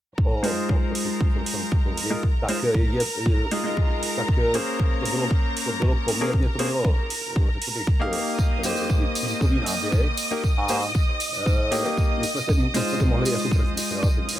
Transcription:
0.18 A#4 A#5, kick
0.43 G#3 D#4 F4 C5, open hi-hat
0.69 kick
0.95 open hi-hat
1.21 kick
1.46 open hi-hat
1.72 kick
1.97 open hi-hat
2.10 G#3 D#4 F4 A#4
2.23 kick
2.49 G#3 D#4 F4 C5, open hi-hat
2.74 kick
3.00 open hi-hat
3.26 kick
3.51 G#3 D#4 F4 D#5, open hi-hat
3.64 G#3 D#4 F4 D#5
3.77 kick
4.03 open hi-hat
4.28 kick
4.54 A#3 C#4 G#4 C5, open hi-hat
4.80 kick
5.05 open hi-hat
5.31 kick
5.57 open hi-hat
5.82 kick
6.08 open hi-hat
6.21 A#3 C#4 G#4 A#4
6.33 kick
6.59 A#3 C#4 G#4 C5, open hi-hat
6.85 kick
7.10 open hi-hat
7.36 kick
7.62 open hi-hat
7.87 kick
7.99 A#3 D#4 G4 F5
8.13 open hi-hat
8.38 D#5 D#6, kick, tambourine
8.63 A#3 D#4 G4 C5, open hi-hat, tambourine
8.76 tambourine
8.90 kick, tambourine
9.15 open hi-hat, tambourine
9.28 tambourine
9.41 kick, tambourine
9.66 open hi-hat, tambourine
9.79 tambourine
9.92 kick, tambourine
10.17 open hi-hat, tambourine
10.31 A#3 D#4 G4 A#4, tambourine
10.44 kick, tambourine
10.68 A#3 D#4 G4 C5, open hi-hat, tambourine
10.82 tambourine
10.95 kick, tambourine
11.20 open hi-hat, tambourine
11.34 tambourine
11.46 kick, tambourine
11.71 A#3 D#4 G4 D#5, open hi-hat, tambourine
11.84 A#3 D#4 G4 D#5, tambourine
11.97 kick, tambourine
12.23 open hi-hat, tambourine
12.36 tambourine
12.49 kick, tambourine
12.74 G#3 D#4 F4 C5, open hi-hat, tambourine
12.88 tambourine
13.00 kick, tambourine
13.25 open hi-hat, tambourine
13.38 tambourine
13.51 kick, tambourine
13.77 open hi-hat, tambourine
13.90 tambourine
14.03 kick, tambourine
14.29 open hi-hat, tambourine

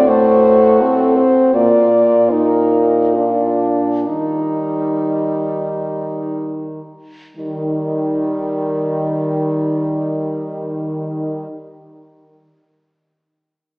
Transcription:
Already playing: A2 C4 F#4
0.08 A3 C5
0.82 C4 A4
1.17 C5
1.53 A#2 A#3 F4 D5
2.31 D#4 A#4
3.14 D4 F4
4.07 D#3 G3 D#4
7.37 D#3 G3 D#4

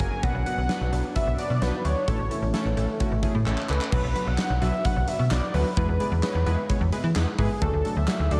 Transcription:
Already playing: F#3 C#4 A#4
0.00 F#1 A#3 C#4 F#4 G#4 G#5, kick, closed hi-hat
0.23 B1 B3 D4 F#4 B4 F#5, kick, closed hi-hat
0.35 B1
0.46 B3 D4 F#4 B4 F#5, closed hi-hat
0.58 B1
0.69 B3 D4 F#4 B4, snare, closed hi-hat
0.81 B1
0.92 B1 B3 D4 F#4 B4, closed hi-hat
1.15 B3 D4 F#4 B4 E5, kick, closed hi-hat
1.27 B1
1.38 B3 D4 F#4 B4 D5, closed hi-hat
1.50 B2
1.62 B1 B3 D4 F#4 B4, snare, closed hi-hat
1.85 D2 B3 D4 F#4 C#5 D5, closed hi-hat
2.08 A1 E3 A3 C#4 E4 A4, kick, closed hi-hat
2.19 A1
2.31 A3 C#4 E4 A4, closed hi-hat
2.42 A1
2.54 A3 C#4 E4 A4, snare, closed hi-hat
2.65 A1
2.77 A1 A3 C#4 E4 A4, closed hi-hat
3.00 A3 C#4 E4 F#4, kick, closed hi-hat
3.12 A1
3.23 A3 C#4 E4 G#4, kick, closed hi-hat
3.35 A2
3.46 A1 A3 C#4 E4 A4, clap
3.58 clap
3.69 C#2 A3 C#4 E4 A4 B4, clap
3.81 clap
3.92 B1 F#3 B3 D4 F#4 B4, kick, crash
4.04 B1
4.15 F#3 B3 D4 F#4 B4, closed hi-hat
4.27 B1 F#5
4.38 F#3 B3 D4 F#4 B4, snare, clap, closed hi-hat
4.50 B1
4.62 B1 F#3 B3 D4 F#4 B4 E5, closed hi-hat
4.84 F#3 B3 D4 F#4 B4 F#5, kick, closed hi-hat
4.96 B1
5.08 F#3 B3 D4 F#4 B4 E5, closed hi-hat
5.19 B2
5.31 B1 F#3 B3 D4 F#4 B4 D5, snare, clap, closed hi-hat
5.54 D2 F#3 B3 D4 F#4 B4, open hi-hat
5.77 E2 G#3 B3 E4 G#4 B4, kick, closed hi-hat
5.88 E2
6.00 G#3 B3 E4 G#4 D5, closed hi-hat
6.12 E2
6.23 G#3 B3 E4 G#4 B4 C#5, snare, clap, closed hi-hat
6.35 E2
6.46 E2 G#3 B3 E4 G#4 B4, closed hi-hat
6.69 G#3 B3 E4 G#4 C#5, kick, closed hi-hat
6.81 E2
6.92 G#3 B3 E4 G#4 B4, closed hi-hat
7.04 E3
7.15 E2 G#3 B3 E4 G#4 B4, snare, clap, closed hi-hat
7.39 G#2 G#3 B3 E4 G#4 B4, kick, open hi-hat
7.62 D2 F#3 A3 D4 F#4 A4, kick, closed hi-hat
7.73 D2
7.85 F#3 A3 D4 F#4 A4, closed hi-hat
7.96 D2 E5
8.08 F#3 A3 D4 F#4 G#4, snare, clap, closed hi-hat
8.20 D2
8.31 D2 F#3 A3 D4 F#4 A4 D5, closed hi-hat

